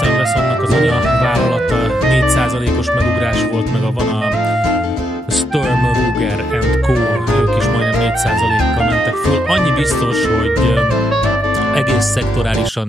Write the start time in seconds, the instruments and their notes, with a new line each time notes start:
0.03 upright bass A2, steel-string acoustic guitar F3 C4 D#4 A4, clarinet D#5
0.25 clarinet F5
0.36 upright bass G2, steel-string acoustic guitar D3 F3 A#3 D4 G4, clarinet E5
0.58 clarinet G4
0.69 upright bass F2, steel-string acoustic guitar D3 F3 A#3 D4 G4, clarinet A#4
0.89 steel-string acoustic guitar A#3 D4 G4, clarinet D5
1.02 upright bass C2, steel-string acoustic guitar C3 G3 A#3 E4 G4, clarinet E5
1.24 clarinet D5
1.35 upright bass E2, steel-string acoustic guitar C3 G3 A#3 E4 G4, clarinet C5
1.57 clarinet B4
1.68 upright bass A1, steel-string acoustic guitar F3 C4 D#4 A4, clarinet A4
1.89 clarinet C5
2.01 upright bass C2, steel-string acoustic guitar F3 C4 D#4 A4, clarinet D#5
2.20 steel-string acoustic guitar C4 D#4 A4, clarinet D5
2.34 upright bass D2, steel-string acoustic guitar F3 C4 D#4 A4
2.66 upright bass D#2, steel-string acoustic guitar F3 C4 D#4 A4
2.87 clarinet D5
2.99 upright bass F2, steel-string acoustic guitar F3 C4 D#4 A4, clarinet D#5
3.32 upright bass A2, steel-string acoustic guitar F3 C4 D#4 A4
3.53 steel-string acoustic guitar C4 D#4 A4
3.65 upright bass C3, steel-string acoustic guitar F3 C4 D#4 A4
3.98 upright bass A#2, steel-string acoustic guitar F3 C4 D#4 A4
4.21 clarinet D#5
4.30 upright bass A2, steel-string acoustic guitar F3 C4 D#4 A4, clarinet F5
4.64 upright bass F2, steel-string acoustic guitar F3 C4 D#4 A4
4.83 steel-string acoustic guitar C4 D#4 A4
4.96 upright bass D#2, steel-string acoustic guitar F3 C4 D#4 A4
5.30 upright bass D2, steel-string acoustic guitar F3 C4 D#4 A4
5.51 clarinet G5
5.63 upright bass C2, steel-string acoustic guitar F3 C4 D#4 A4, clarinet A5
5.94 upright bass A1, steel-string acoustic guitar F3 C4 D#4 A4
6.15 steel-string acoustic guitar C4 D#4 A4
6.28 upright bass D2, steel-string acoustic guitar F3 C4 D#4 A4
6.50 clarinet A4
6.61 upright bass C2, steel-string acoustic guitar F3 C4 D#4 A4, clarinet A#4
6.83 clarinet C#5
6.95 upright bass A#1, steel-string acoustic guitar D3 F3 G#3 A#3 D4 F4 G#4 A#4, clarinet D5
7.16 clarinet F4
7.27 upright bass G#1, steel-string acoustic guitar D3 F3 G#3 A#3 D4 F4 G#4 A#4, clarinet G#4
7.47 steel-string acoustic guitar D4 F4 A#4, clarinet C5
7.60 upright bass C2, steel-string acoustic guitar D3 F3 G#3 A#3 D4 F4 G#4 A#4, clarinet D5
7.80 clarinet D#5, muted upright bass stroke
7.92 upright bass A#1, steel-string acoustic guitar D3 F3 G#3 A#3 D4 F4 G#4 A#4, clarinet F5
8.15 clarinet G5
8.26 upright bass F2, steel-string acoustic guitar F3 C4 D#4 A4, clarinet A5
8.38 clarinet A#5
8.50 clarinet A5
8.59 upright bass D2, steel-string acoustic guitar F3 C4 D#4 A4, clarinet G5
8.78 steel-string acoustic guitar C4 D#4 A4, clarinet F5
8.90 upright bass D#2, steel-string acoustic guitar F3 C4 D#4 A4, clarinet D#5
9.13 clarinet G4
9.24 upright bass F2, steel-string acoustic guitar F3 C4 D#4 A4, clarinet C5
9.46 clarinet D#5
9.57 upright bass C2, steel-string acoustic guitar F3 C4 D#4 A4, clarinet D5
9.79 clarinet A#4
9.90 upright bass D2, steel-string acoustic guitar F3 C4 D#4 A4, clarinet G4
10.11 steel-string acoustic guitar C4 D#4 A4, clarinet A#4
10.23 upright bass D#2, steel-string acoustic guitar F3 C4 D#4 A4, clarinet A4
10.44 clarinet A#4
10.56 upright bass C2, steel-string acoustic guitar F3 C4 D#4 A4, clarinet C5
10.77 clarinet D5
10.89 upright bass A1, steel-string acoustic guitar E3 G3 C4 E4 A4, clarinet C5
11.11 clarinet C#5
11.21 upright bass G1, steel-string acoustic guitar E3 G3 C4 E4 A4, clarinet D5
11.42 steel-string acoustic guitar C4 E4 A4, clarinet D5
11.55 upright bass A1, steel-string acoustic guitar D3 A3 C4 F#4 A4
11.88 upright bass G#1, steel-string acoustic guitar D3 A3 C4 F#4 A4
12.21 upright bass G1, steel-string acoustic guitar D3 F3 A#3 D4 G4
12.53 upright bass A1, steel-string acoustic guitar D3 F3 A#3 D4 G4